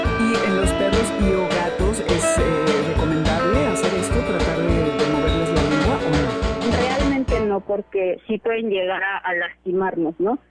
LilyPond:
<<
  \new Staff \with { instrumentName = "Steel-string acoustic guitar" } { \time 4/4 \key a \mixolydian \tempo 4 = 208 <a, e g cis' e' a'>8 <g cis' e' a'>8 <g cis' e' a'>8 <g cis' e' a'>8 <a, e g cis' e' a'>8 <g cis' e' a'>8 <g cis' e' a'>8 <g cis' e' a'>8 | <e gis d' e' b'>8 <d' e' b'>8 <gis d' e' b'>8 <d' e' b'>8 <e gis d' e' b'>8 <d' e' b'>8 <gis d' e' b'>8 <d' e' b'>8 | <d a c' fis' a'>8 <c' fis' a'>8 <a c' fis' a'>8 <c' fis' a'>8 <d a c' fis' a'>8 <c' fis' a'>8 <a c' fis' a'>8 <c' fis' a'>8 | <a, e g cis' g' a'>8 <g cis' g' a'>8 <g cis' g' a'>8 <g cis' g' a'>8 <a, e g cis' g' a'>8 <g cis' g' a'>8 <g cis' g' a'>8 <g cis' g' a'>8 |
<a, e g cis' g' a'>8 <g cis' g' a'>8 <g cis' g' a'>8 <g cis' g' a'>8 <a, e g cis' g' a'>8 <g cis' g' a'>8 <g cis' g' a'>8 <g cis' g' a'>8 | <a, e g cis' g' a'>8 <g cis' g' a'>8 <a, e g cis' g' a'>8 <g cis' g' a'>8 <g cis' g' a'>8 <g cis' g' a'>8 <a, e g cis' g' a'>8 <g cis' g' a'>8 | <a, e g cis' e' a'>8 r8 <a, e g cis' e' a'>8 r2 r8 | }
  \new Staff \with { instrumentName = "Tenor saxophone" } { \time 4/4 \key a \mixolydian g'2 e'2 | d'4. b8 r4. e'8 | c'4. a8 r4. c'8 | a2 g2 |
a2.~ a8 cis'8 | a8 b4 a8 a4. r8 | a8 r8 a8 r2 r8 | }
  \new Staff \with { instrumentName = "Upright bass" } { \clef bass \time 4/4 \key a \mixolydian a,,8 r8 cis,8 cis,8 e,8 r8 e,8 r8 | e,,8 r8 b,,8 d,8 b,,8 r8 gis,,8 r8 | d,8 r8 fis,8 fis,8 a,8 r8 a,8 r8 | a,,8 r8 e,8 g,8 e,8 r8 cis,8 r8 |
a,,8 r8 cis,8 cis,8 e,8 r8 e,8 r8 | a,,8 r8 cis,8 r8 d,8 r8 e,8 r8 | a,,8 r8 a,,8 r2 r8 | }
  \new DrumStaff \with { instrumentName = "Drums" } \drummode { \time 4/4 <bd cymr>8 cymr8 <cymr sn>8 cymr8 <bd cymr>8 cymr8 <bd cymr sn>8 cymr8 | <bd cymr>8 cymr8 <cymr sn>8 cymr8 <bd cymr>8 cymr8 <bd cymr sn>8 cymr8 | <bd cymr>8 cymr8 <cymr sn>8 cymr8 <bd cymr>8 cymr8 <bd cymr sn>8 cymr8 | <bd cymr>8 cymr8 <cymr sn>8 <cymr sn>8 <bd cymr>8 cymr8 <bd cymr sn>8 cymr8 |
<bd cymr>8 cymr8 <cymr sn>8 cymr8 <bd cymr>8 cymr8 \tuplet 3/2 { <bd cymr sn>16 r16 r16 sn16 r16 sn16 } | <bd cymr>8 <cymr sn>8 <cymr sn>8 <cymr sn>8 \tuplet 3/2 { <bd sn>8 r8 sn8 sn8 sn8 sn8 } | <bd sn>4 <cymc bd>4 r4 r4 | }
>>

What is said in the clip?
¿Y en los perros y o gatos es eh, recomendable hacer esto, tratar de moverles la lengua o no? Realmente no, porque sí pueden llegar a, lastimarnos, ¿no?